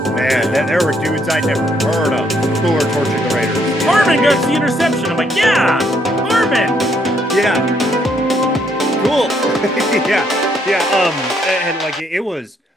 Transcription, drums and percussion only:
0.05 closed hi-hat soft
0.05 shaker soft
0.18 closed hi-hat soft
0.30 closed hi-hat medium
0.30 shaker medium
0.43 closed hi-hat medium
0.43 shaker soft
0.55 closed hi-hat medium
0.55 shaker soft
0.68 closed hi-hat soft
0.80 closed hi-hat medium
0.80 shaker medium
0.93 closed hi-hat medium
0.93 shaker soft
1.05 closed hi-hat soft
1.05 shaker soft
1.18 closed hi-hat soft
1.30 closed hi-hat medium
1.30 shaker medium
1.43 closed hi-hat medium
1.43 shaker soft
1.55 closed hi-hat soft
1.55 shaker soft
1.68 closed hi-hat soft
1.80 closed hi-hat medium
1.80 shaker medium
1.93 closed hi-hat medium
1.93 shaker soft
2.05 closed hi-hat soft
2.05 shaker soft
2.18 closed hi-hat soft
2.30 closed hi-hat medium
2.30 shaker medium
2.43 closed hi-hat soft
2.43 shaker soft
2.55 closed hi-hat medium
2.55 shaker soft
2.68 closed hi-hat soft
2.80 closed hi-hat medium
2.80 shaker medium
2.93 closed hi-hat medium
2.93 shaker soft
3.05 closed hi-hat medium
3.05 shaker soft
3.18 closed hi-hat soft
3.30 closed hi-hat medium
3.30 shaker medium
3.43 closed hi-hat medium
3.43 shaker soft
3.55 closed hi-hat soft
3.55 shaker soft
3.68 closed hi-hat soft
3.80 closed hi-hat loud
3.80 shaker medium
3.93 closed hi-hat soft
3.93 shaker soft
4.05 snare soft
4.05 closed hi-hat medium
4.18 closed hi-hat soft
4.30 cross-stick medium
4.30 open hi-hat loud
4.43 cross-stick medium
4.43 snare soft
4.43 closed hi-hat medium
4.55 closed hi-hat medium
4.68 closed hi-hat soft
4.80 snare soft
4.80 open hi-hat loud
4.93 closed hi-hat medium
5.05 snare soft
5.05 closed hi-hat medium
5.18 closed hi-hat soft
5.30 open hi-hat loud
5.43 closed hi-hat medium
5.55 closed hi-hat medium
5.68 closed hi-hat soft
5.80 snare medium
5.80 open hi-hat loud
5.93 closed hi-hat medium
6.05 snare medium
6.05 closed hi-hat medium
6.18 closed hi-hat soft
6.30 cross-stick medium
6.30 open hi-hat loud
6.43 cross-stick medium
6.43 snare medium
6.43 closed hi-hat soft
6.55 closed hi-hat medium
6.68 closed hi-hat soft
6.80 snare medium
6.80 open hi-hat loud
6.93 closed hi-hat medium
7.05 snare medium
7.05 closed hi-hat medium
7.18 closed hi-hat soft
7.30 open hi-hat loud
7.43 closed hi-hat medium
7.55 closed hi-hat medium
7.68 closed hi-hat soft
7.80 snare medium
7.80 open hi-hat loud
7.93 closed hi-hat medium
8.05 kick loud
8.05 snare medium
8.05 closed hi-hat soft
8.18 closed hi-hat soft
8.30 snare medium
8.30 open hi-hat loud
8.43 closed hi-hat soft
8.55 kick loud
8.55 snare medium
8.55 closed hi-hat medium
8.68 closed hi-hat soft
8.80 snare medium
8.80 open hi-hat loud
8.93 closed hi-hat medium
9.05 kick loud
9.05 snare medium
9.05 closed hi-hat soft
9.18 closed hi-hat soft
9.30 snare medium
9.30 open hi-hat loud
9.43 closed hi-hat medium
9.55 kick loud
9.55 snare medium
9.55 closed hi-hat medium
9.68 closed hi-hat soft
9.80 snare medium
9.80 open hi-hat loud
9.93 closed hi-hat soft
10.05 kick loud
10.05 snare medium
10.05 closed hi-hat soft
10.18 snare medium
10.18 closed hi-hat soft
10.30 snare medium
10.30 open hi-hat loud
10.43 snare medium
10.43 closed hi-hat medium
10.55 kick loud
10.55 snare loud
10.55 closed hi-hat medium
10.68 snare medium
10.68 closed hi-hat soft
10.80 snare loud
10.80 open hi-hat loud
10.93 snare medium
10.93 closed hi-hat medium
11.05 kick loud
11.05 snare loud
11.05 closed hi-hat medium
11.11 snare medium
11.18 snare medium
11.18 closed hi-hat soft
11.24 snare medium
11.30 kick medium
11.30 snare loud
11.30 open hi-hat loud
11.36 snare medium
11.43 snare medium
11.43 closed hi-hat medium
11.49 snare loud
11.80 snare medium
11.93 snare medium

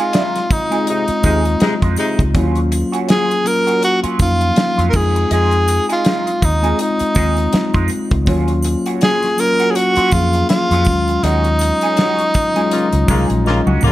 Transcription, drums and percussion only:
0.13 snare loud
0.13 closed hi-hat loud
0.13 muted triangle medium
0.36 snare soft
0.36 closed hi-hat soft
0.36 muted triangle soft
0.51 kick loud
0.51 closed hi-hat medium
0.51 triangle medium
0.72 closed hi-hat soft
0.72 muted triangle soft
0.87 closed hi-hat medium
0.87 muted triangle medium
1.08 closed hi-hat medium
1.08 muted triangle soft
1.23 kick medium
1.23 closed hi-hat medium
1.23 triangle medium
1.45 closed hi-hat soft
1.45 muted triangle soft
1.60 snare loud
1.60 closed hi-hat loud
1.60 muted triangle soft
1.82 kick medium
1.82 closed hi-hat medium
1.82 muted triangle soft
1.96 closed hi-hat medium
1.96 triangle medium
2.19 kick medium
2.19 closed hi-hat medium
2.19 muted triangle soft
2.35 kick loud
2.35 closed hi-hat loud
2.35 muted triangle soft
2.55 closed hi-hat soft
2.55 muted triangle soft
2.72 closed hi-hat medium
2.72 triangle medium
2.93 closed hi-hat medium
2.93 muted triangle soft
3.09 snare loud
3.09 closed hi-hat medium
3.09 muted triangle soft
3.31 closed hi-hat soft
3.31 muted triangle soft
3.46 closed hi-hat medium
3.46 triangle medium
3.67 closed hi-hat soft
3.67 muted triangle soft
3.83 closed hi-hat medium
3.83 muted triangle medium
4.04 closed hi-hat medium
4.04 muted triangle soft
4.19 kick medium
4.19 closed hi-hat medium
4.19 triangle medium
4.41 closed hi-hat medium
4.41 muted triangle soft
4.56 snare loud
4.56 closed hi-hat medium
4.56 muted triangle soft
4.79 closed hi-hat medium
4.79 muted triangle soft
4.93 kick loud
4.93 crash medium
4.93 triangle medium
5.16 closed hi-hat medium
5.16 muted triangle soft
5.31 closed hi-hat loud
5.31 muted triangle soft
5.51 closed hi-hat soft
5.51 muted triangle soft
5.68 closed hi-hat medium
5.68 triangle medium
5.89 closed hi-hat medium
5.89 muted triangle medium
6.05 snare loud
6.05 closed hi-hat medium
6.05 muted triangle soft
6.27 closed hi-hat soft
6.27 muted triangle soft
6.42 kick medium
6.42 closed hi-hat medium
6.42 triangle medium
6.64 closed hi-hat soft
6.64 muted triangle soft
6.79 closed hi-hat medium
6.79 muted triangle medium
6.99 closed hi-hat medium
6.99 muted triangle medium
7.15 kick medium
7.15 closed hi-hat medium
7.15 triangle medium
7.37 closed hi-hat soft
7.37 muted triangle soft
7.53 snare loud
7.53 closed hi-hat loud
7.53 muted triangle soft
7.74 kick medium
7.74 closed hi-hat medium
7.74 muted triangle soft
7.88 closed hi-hat medium
7.88 triangle medium
8.11 kick medium
8.11 closed hi-hat medium
8.11 muted triangle medium
8.26 kick loud
8.26 closed hi-hat loud
8.26 muted triangle soft
8.48 closed hi-hat medium
8.48 muted triangle soft
8.63 closed hi-hat medium
8.63 triangle medium
8.86 closed hi-hat medium
8.86 muted triangle soft
9.01 snare loud
9.01 closed hi-hat medium
9.01 muted triangle medium
9.23 snare soft
9.23 closed hi-hat soft
9.23 muted triangle soft
9.38 closed hi-hat medium
9.38 triangle medium
9.60 closed hi-hat soft
9.60 muted triangle soft
9.75 closed hi-hat medium
9.75 muted triangle medium
9.96 closed hi-hat medium
9.96 muted triangle medium
10.11 kick medium
10.11 closed hi-hat medium
10.11 triangle medium
10.33 closed hi-hat soft
10.33 muted triangle soft
10.49 snare loud
10.49 closed hi-hat loud
10.49 muted triangle soft
10.71 closed hi-hat medium
10.71 muted triangle soft
10.85 kick loud
10.85 closed hi-hat medium
10.85 triangle medium
11.08 closed hi-hat medium
11.08 muted triangle soft
11.24 closed hi-hat loud
11.24 muted triangle soft
11.44 closed hi-hat soft
11.44 muted triangle soft
11.59 closed hi-hat medium
11.59 triangle medium
11.81 closed hi-hat medium
11.81 muted triangle medium
11.97 snare loud
11.97 closed hi-hat medium
11.97 muted triangle soft
12.19 closed hi-hat soft
12.19 muted triangle medium
12.34 kick medium
12.34 closed hi-hat medium
12.34 triangle medium
12.56 closed hi-hat medium
12.56 muted triangle soft
12.71 closed hi-hat medium
12.71 muted triangle medium
12.92 closed hi-hat medium
12.92 muted triangle medium
13.08 kick medium
13.08 closed hi-hat medium
13.08 triangle medium
13.30 closed hi-hat medium
13.30 muted triangle soft
13.46 snare medium
13.46 muted triangle soft
13.67 high tom medium
13.67 muted triangle soft
13.81 mid tom medium
13.81 triangle medium

